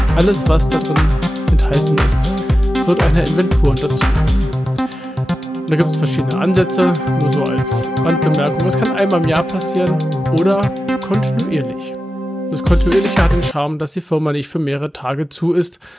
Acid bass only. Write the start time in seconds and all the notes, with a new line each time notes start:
0.09 D#3
0.21 G3
0.34 C3
0.46 C3
0.60 C3
0.72 C4
1.10 C3
1.23 F3
1.73 D#3
1.99 C3
2.12 C3
2.24 G3
2.38 F3
2.50 C3
2.75 C4
3.00 C3
3.26 G3
3.39 F3
3.51 C3
3.65 A#2
3.90 C3
4.02 C4
4.16 D#3
4.28 G3
4.41 C3
4.53 C3
4.66 C3
4.78 C4
5.17 C3
5.29 F3
5.80 D#3
6.06 C3
6.19 C3
6.31 G3
6.44 F3
6.56 C3
6.82 C4
7.07 C3
7.33 G3
7.46 F3
7.58 C3
7.71 A#2
7.97 C3
8.09 C4
8.22 D#3
8.34 G3
8.48 C3
8.60 C3
8.73 C3
8.85 C4
9.24 C3
9.36 F3
9.87 D#3
10.12 C3
10.26 C3
10.38 G3
10.51 F3
10.63 C3
10.89 C4
11.14 C3
11.39 G3
11.53 F3
12.67 C3
13.17 C3
13.31 C3
13.43 C3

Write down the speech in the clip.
Alles, was da drin enthalten ist, wird einer Inventur unterzogen. Und da gibt es verschiedene Ansätze, nur so als Randbemerkung. Es kann einmal im Jahr passieren oder kontinuierlich. Das Kontinuierliche hat den Charme, dass die Firma nicht für mehrere Tage zu ist,